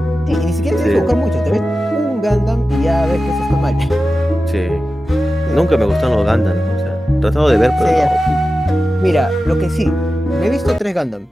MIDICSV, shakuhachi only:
0, 0, Header, 1, 2, 480
1, 0, Start_track
1, 0, Tempo, 796390
1, 187, Time_signature, 6, 3, 24, 8
1, 6499, End_track
2, 0, Start_track
2, 0, Title_t, "Shakuhachi"
2, 0, Program_c, 0, 77
2, 0, Note_on_c, 0, 71, 97
2, 166, Note_off_c, 0, 71, 0
2, 199, Note_on_c, 0, 71, 94
2, 252, Note_off_c, 0, 71, 0
2, 434, Note_on_c, 0, 73, 93
2, 667, Note_on_c, 0, 75, 93
2, 676, Note_off_c, 0, 73, 0
2, 909, Note_on_c, 0, 76, 107
2, 918, Note_off_c, 0, 75, 0
2, 1448, Note_off_c, 0, 76, 0
2, 1631, Note_on_c, 0, 80, 125
2, 2324, Note_off_c, 0, 80, 0
2, 2351, Note_on_c, 0, 72, 94
2, 2429, Note_off_c, 0, 72, 0
2, 2429, Note_on_c, 0, 73, 94
2, 2804, Note_off_c, 0, 73, 0
2, 3068, Note_on_c, 0, 73, 107
2, 3523, Note_off_c, 0, 73, 0
2, 3551, Note_on_c, 0, 75, 93
2, 3795, Note_on_c, 0, 72, 102
2, 3804, Note_off_c, 0, 75, 0
2, 3867, Note_off_c, 0, 72, 0
2, 3867, Note_on_c, 0, 73, 102
2, 4330, Note_off_c, 0, 73, 0
2, 4510, Note_on_c, 0, 78, 125
2, 5235, Note_on_c, 0, 70, 110
2, 5244, Note_off_c, 0, 78, 0
2, 5951, Note_on_c, 0, 71, 98
2, 5960, Note_off_c, 0, 70, 0
2, 6189, Note_off_c, 0, 71, 0
2, 6201, Note_on_c, 0, 73, 95
2, 6417, Note_off_c, 0, 73, 0
2, 6436, Note_on_c, 0, 75, 98
2, 6489, Note_off_c, 0, 75, 0
2, 6499, End_track
0, 0, End_of_file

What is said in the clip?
Sí, y ni siquiera tienes Sí. que buscar mucho, te ves un Gundam y ya ves que eso está mal. Sí. Sí. Nunca me gustaron los Gundam, ¿no? O sea, he tratado de ver, pero Sí, no. así. Mira, lo que sí, me he visto tres Gundam.